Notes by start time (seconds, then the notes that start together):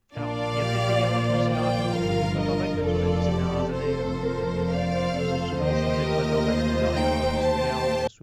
0.15 A#1 A#2 D4 D5 F5
0.38 F4
0.60 F3 G4
0.83 F4
1.06 F3 F4 C5
1.28 D#3
1.51 F3 G5
1.73 D#3
1.95 G1 G2 F3 A#4 F5
2.18 D4
2.38 F3 D#5
2.63 A#4
2.84 F1 F2 F3 F4 A4 D5
3.07 A4
3.29 C4 G4 A4
3.52 A4
3.75 C4 A4 C5
3.99 A#3
4.22 C4 A#4
4.47 A#3
4.70 C4 C5 D5 F5
4.93 F4
5.16 C4 A4 C5
5.38 C5
5.61 D#2 D#3 G4 C5 D#5
5.83 F4
6.05 A3 A#4
6.27 F4
6.49 A3 F4 C5
6.72 G3
6.94 A3 D#4 C5 G5
7.16 G3
7.39 A3 G4 C5 A5
7.60 C4
7.82 A3 C5
8.04 A4